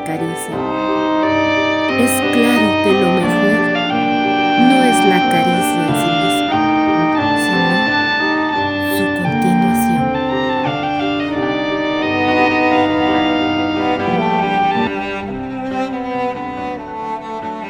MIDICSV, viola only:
0, 0, Header, 1, 2, 480
1, 0, Start_track
1, 0, Key_signature, -2, "minor"
1, 0, Tempo, 691244
1, 373, Time_signature, 4, 2, 24, 8
1, 846, Tempo, 670391
1, 2766, Tempo, 657895
1, 5646, Tempo, 700117
1, 8046, Tempo, 674916
1, 10552, End_track
2, 0, Start_track
2, 0, Title_t, "Viola"
2, 0, Program_c, 0, 41
2, 369, Note_on_c, 0, 63, 56
2, 1330, Note_on_c, 0, 60, 53
2, 1341, Note_off_c, 0, 63, 0
2, 1565, Note_on_c, 0, 62, 61
2, 1576, Note_off_c, 0, 60, 0
2, 1807, Note_on_c, 0, 63, 55
2, 1818, Note_off_c, 0, 62, 0
2, 2045, Note_on_c, 0, 60, 61
2, 2056, Note_off_c, 0, 63, 0
2, 2285, Note_off_c, 0, 60, 0
2, 2288, Note_on_c, 0, 62, 56
2, 2760, Note_off_c, 0, 62, 0
2, 2774, Note_on_c, 0, 62, 62
2, 3724, Note_on_c, 0, 60, 55
2, 3735, Note_off_c, 0, 62, 0
2, 3960, Note_on_c, 0, 62, 65
2, 3971, Note_off_c, 0, 60, 0
2, 4670, Note_off_c, 0, 62, 0
2, 4675, Note_on_c, 0, 63, 66
2, 5161, Note_on_c, 0, 62, 56
2, 5172, Note_off_c, 0, 63, 0
2, 5411, Note_on_c, 0, 60, 60
2, 5422, Note_off_c, 0, 62, 0
2, 5657, Note_on_c, 0, 62, 51
2, 5668, Note_off_c, 0, 60, 0
2, 5885, Note_on_c, 0, 63, 55
2, 5895, Note_off_c, 0, 62, 0
2, 6124, Note_off_c, 0, 63, 0
2, 6137, Note_on_c, 0, 62, 47
2, 6556, Note_off_c, 0, 62, 0
2, 6614, Note_on_c, 0, 58, 50
2, 7093, Note_on_c, 0, 60, 54
2, 7103, Note_off_c, 0, 58, 0
2, 7565, Note_on_c, 0, 62, 47
2, 7575, Note_off_c, 0, 60, 0
2, 8044, Note_off_c, 0, 62, 0
2, 8048, Note_on_c, 0, 63, 44
2, 9947, Note_off_c, 0, 63, 0
2, 9976, Note_on_c, 0, 67, 44
2, 10552, Note_off_c, 0, 67, 0
2, 10552, End_track
0, 0, End_of_file